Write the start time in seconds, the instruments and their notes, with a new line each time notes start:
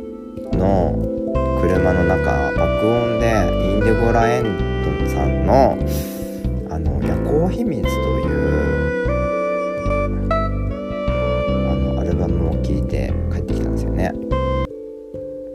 Already playing: tine electric piano A3 B3 D4 E4 B4
0.52 fingered electric bass A1, tine electric piano A3 C4 E4 G4 A#4
0.61 tine electric piano B4
1.17 muted fingered electric bass stroke
1.35 fingered electric bass C2, alto saxophone C5
1.73 fingered electric bass D2, tine electric piano F#3 C4 D4 E4 B4, alto saxophone B4
2.56 fingered electric bass B1, alto saxophone D5
2.97 muted fingered electric bass stroke
3.19 fingered electric bass B1
3.33 fingered electric bass G1, tine electric piano G3, alto saxophone E5
3.37 tine electric piano B3 D4 F4 A4, alto saxophone D5
3.81 alto saxophone B4
4.21 alto saxophone A4
4.42 alto saxophone G4, muted fingered electric bass stroke
4.59 fingered electric bass B1
4.99 fingered electric bass C2, tine electric piano G3 C4 D4 E4 B4
5.80 fingered electric bass D2
6.22 muted fingered electric bass stroke
6.44 fingered electric bass B1
6.86 fingered electric bass E1
7.01 fingered electric bass A1, tine electric piano A3 C4 E4 G4 B4
7.66 muted fingered electric bass stroke
7.83 fingered electric bass C2, alto saxophone C5
8.23 fingered electric bass D2, tine electric piano F#3 C4 D4 E4 B4
8.27 alto saxophone B4
9.05 fingered electric bass B1, alto saxophone D5
9.85 fingered electric bass G1, tine electric piano G3 B3 D4 F4 A4
9.90 alto saxophone D5
10.30 alto saxophone E5
10.71 alto saxophone D5
10.90 muted fingered electric bass stroke
11.08 fingered electric bass B1
11.46 fingered electric bass C2, tine electric piano G3 C4 D4 E4 B4
12.11 fingered electric bass D2
12.29 fingered electric bass B1
12.52 fingered electric bass B1
12.92 fingered electric bass G1
13.09 fingered electric bass E1
13.48 fingered electric bass A1, tine electric piano A3 C4 E4 G4 B4
14.15 muted fingered electric bass stroke
14.31 fingered electric bass C2, alto saxophone C5